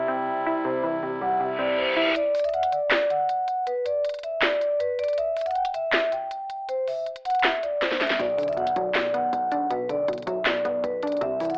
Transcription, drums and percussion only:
2.16 closed hi-hat
2.35 closed hi-hat, open hi-hat
2.39 closed hi-hat
2.44 closed hi-hat
2.49 closed hi-hat
2.54 closed hi-hat
2.63 closed hi-hat
2.72 closed hi-hat
2.91 snare, clap, closed hi-hat
3.10 closed hi-hat
3.29 closed hi-hat
3.48 closed hi-hat
3.67 closed hi-hat
3.86 closed hi-hat
4.05 closed hi-hat
4.09 closed hi-hat
4.14 closed hi-hat
4.19 closed hi-hat
4.23 closed hi-hat
4.42 snare, clap, closed hi-hat
4.61 closed hi-hat
4.80 closed hi-hat
4.99 closed hi-hat
5.04 closed hi-hat
5.08 closed hi-hat
5.13 closed hi-hat
5.18 closed hi-hat
5.37 closed hi-hat, open hi-hat
5.41 closed hi-hat
5.46 closed hi-hat
5.51 closed hi-hat
5.55 closed hi-hat
5.65 closed hi-hat
5.74 closed hi-hat
5.93 snare, clap, closed hi-hat
6.12 closed hi-hat
6.31 closed hi-hat
6.50 closed hi-hat
6.69 closed hi-hat
6.88 open hi-hat
7.06 closed hi-hat
7.16 closed hi-hat
7.25 closed hi-hat
7.30 closed hi-hat
7.35 closed hi-hat
7.39 closed hi-hat
7.44 snare, clap, closed hi-hat
7.63 closed hi-hat
7.82 snare, closed hi-hat
7.91 snare
8.01 snare, closed hi-hat
8.07 snare, closed hi-hat
8.13 closed hi-hat
8.20 closed hi-hat
8.38 closed hi-hat, open hi-hat
8.43 closed hi-hat
8.48 closed hi-hat
8.53 closed hi-hat
8.57 closed hi-hat
8.67 closed hi-hat
8.76 closed hi-hat
8.94 snare, clap, closed hi-hat
9.14 closed hi-hat
9.33 closed hi-hat
9.52 closed hi-hat
9.71 closed hi-hat
9.89 closed hi-hat
10.08 closed hi-hat
10.13 closed hi-hat
10.18 closed hi-hat
10.22 closed hi-hat
10.27 closed hi-hat
10.45 snare, clap, closed hi-hat
10.65 closed hi-hat
10.84 closed hi-hat
11.03 closed hi-hat
11.07 closed hi-hat
11.12 closed hi-hat
11.17 closed hi-hat
11.21 closed hi-hat
11.40 closed hi-hat, open hi-hat
11.45 closed hi-hat
11.50 closed hi-hat
11.55 closed hi-hat

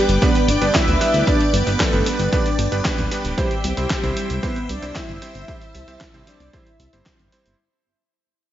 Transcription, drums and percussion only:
0.09 closed hi-hat
0.22 kick, closed hi-hat
0.35 closed hi-hat
0.48 closed hi-hat
0.62 closed hi-hat
0.75 kick, snare, clap, closed hi-hat
0.88 closed hi-hat
1.01 closed hi-hat
1.14 closed hi-hat
1.27 kick, closed hi-hat
1.41 closed hi-hat
1.54 closed hi-hat
1.67 closed hi-hat
1.80 kick, snare, clap, closed hi-hat
1.93 closed hi-hat
2.06 closed hi-hat
2.19 closed hi-hat
2.33 kick, closed hi-hat
2.46 closed hi-hat
2.59 closed hi-hat
2.72 closed hi-hat
2.85 kick, snare, clap, closed hi-hat
2.98 closed hi-hat
3.12 closed hi-hat
3.25 closed hi-hat
3.38 kick, closed hi-hat
3.51 closed hi-hat
3.64 closed hi-hat
3.77 closed hi-hat
3.90 kick, snare, clap, closed hi-hat
4.03 closed hi-hat
4.17 closed hi-hat
4.30 closed hi-hat
4.43 kick, closed hi-hat
4.56 closed hi-hat
4.69 closed hi-hat
4.83 closed hi-hat
4.96 kick, snare, clap, closed hi-hat
5.09 closed hi-hat
5.22 closed hi-hat
5.35 closed hi-hat
5.48 kick, closed hi-hat
5.61 closed hi-hat
5.75 closed hi-hat
5.88 closed hi-hat
6.01 kick, snare, clap, closed hi-hat
6.14 closed hi-hat
6.27 snare, closed hi-hat
6.40 closed hi-hat
6.53 kick, closed hi-hat
6.67 closed hi-hat
6.80 closed hi-hat
6.93 closed hi-hat
7.06 kick, snare, clap, closed hi-hat
7.19 closed hi-hat
7.32 closed hi-hat
7.46 closed hi-hat

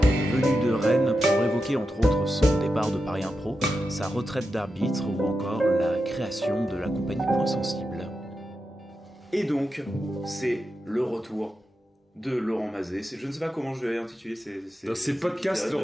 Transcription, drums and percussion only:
0.02 kick, crash
0.43 closed hi-hat
0.82 closed hi-hat
1.21 cross-stick, closed hi-hat
1.62 closed hi-hat
2.02 kick, closed hi-hat
2.42 kick, closed hi-hat
2.83 closed hi-hat
3.22 closed hi-hat
3.61 cross-stick, closed hi-hat
4.03 closed hi-hat
4.41 closed hi-hat

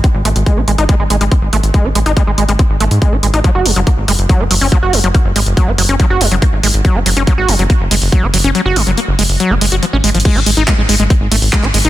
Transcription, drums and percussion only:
0.04 kick, closed hi-hat
0.25 closed hi-hat
0.36 closed hi-hat
0.46 kick, closed hi-hat
0.68 closed hi-hat
0.78 closed hi-hat
0.89 kick, closed hi-hat
1.10 closed hi-hat
1.21 closed hi-hat
1.32 kick, closed hi-hat
1.53 closed hi-hat
1.63 closed hi-hat
1.74 kick, closed hi-hat
1.95 closed hi-hat
2.06 closed hi-hat
2.17 kick, closed hi-hat
2.38 closed hi-hat
2.49 closed hi-hat
2.59 kick, closed hi-hat
2.80 closed hi-hat
2.91 closed hi-hat
3.02 kick, closed hi-hat
3.23 closed hi-hat
3.34 closed hi-hat
3.44 kick, closed hi-hat
3.66 open hi-hat
3.76 closed hi-hat
3.87 kick, closed hi-hat
4.08 open hi-hat
4.19 closed hi-hat
4.29 kick, closed hi-hat
4.51 open hi-hat
4.61 open hi-hat
4.72 kick, closed hi-hat
4.93 open hi-hat
5.04 closed hi-hat
5.14 kick, closed hi-hat
5.36 open hi-hat
5.46 closed hi-hat
5.57 kick, closed hi-hat
5.78 open hi-hat
5.89 closed hi-hat
6.00 kick, closed hi-hat
6.21 open hi-hat
6.32 closed hi-hat
6.42 kick, closed hi-hat
6.63 open hi-hat
6.74 closed hi-hat
6.85 kick, closed hi-hat
7.06 open hi-hat
7.17 closed hi-hat
7.27 kick, closed hi-hat
7.49 open hi-hat
7.59 closed hi-hat
7.70 kick, closed hi-hat
7.91 open hi-hat
8.02 open hi-hat
8.12 kick, closed hi-hat
8.34 open hi-hat
8.44 closed hi-hat
8.55 closed hi-hat
8.76 open hi-hat
8.87 closed hi-hat
8.97 closed hi-hat
9.19 open hi-hat
9.29 open hi-hat
9.40 closed hi-hat
9.61 open hi-hat
9.72 closed hi-hat
9.83 closed hi-hat
10.04 closed hi-hat, open hi-hat
10.09 closed hi-hat
10.15 closed hi-hat
10.20 closed hi-hat
10.25 kick, crash
10.46 open hi-hat
10.57 closed hi-hat
10.68 kick, clap, closed hi-hat
10.89 open hi-hat
11.00 closed hi-hat
11.10 kick, closed hi-hat
11.32 open hi-hat
11.42 open hi-hat
11.53 kick, clap
11.63 clap
11.74 open hi-hat
11.85 closed hi-hat

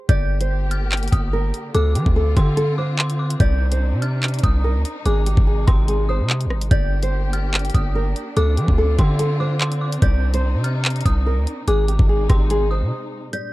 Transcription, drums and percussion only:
0.09 kick, closed hi-hat
0.41 closed hi-hat
0.71 closed hi-hat
0.92 clap, closed hi-hat
0.97 closed hi-hat
1.03 closed hi-hat
1.08 closed hi-hat
1.12 kick, closed hi-hat
1.54 closed hi-hat
1.75 closed hi-hat
1.95 closed hi-hat
2.06 kick
2.37 kick, closed hi-hat
2.57 closed hi-hat
2.99 clap
3.10 closed hi-hat
3.30 closed hi-hat
3.40 kick, closed hi-hat
3.72 closed hi-hat
4.02 closed hi-hat
4.23 clap, closed hi-hat
4.28 closed hi-hat
4.34 closed hi-hat
4.39 closed hi-hat
4.43 kick, closed hi-hat
4.85 closed hi-hat
5.06 closed hi-hat
5.26 closed hi-hat
5.37 kick
5.68 kick, cross-stick, closed hi-hat
5.88 closed hi-hat
6.30 clap
6.41 closed hi-hat
6.50 cross-stick
6.61 closed hi-hat
6.71 kick, closed hi-hat
7.03 closed hi-hat
7.33 closed hi-hat
7.54 clap, closed hi-hat
7.59 closed hi-hat
7.65 closed hi-hat
7.70 closed hi-hat
7.74 kick, closed hi-hat
8.16 closed hi-hat
8.37 closed hi-hat
8.57 closed hi-hat
8.68 kick
8.99 kick, closed hi-hat
9.19 closed hi-hat
9.61 clap
9.72 closed hi-hat
9.92 closed hi-hat
10.02 kick, closed hi-hat
10.34 closed hi-hat
10.64 closed hi-hat
10.85 clap, closed hi-hat
10.90 closed hi-hat
10.96 closed hi-hat
11.01 closed hi-hat
11.06 kick, closed hi-hat
11.47 closed hi-hat
11.68 closed hi-hat
11.88 closed hi-hat
11.99 kick
12.30 kick, cross-stick, closed hi-hat
12.50 closed hi-hat
13.33 closed hi-hat

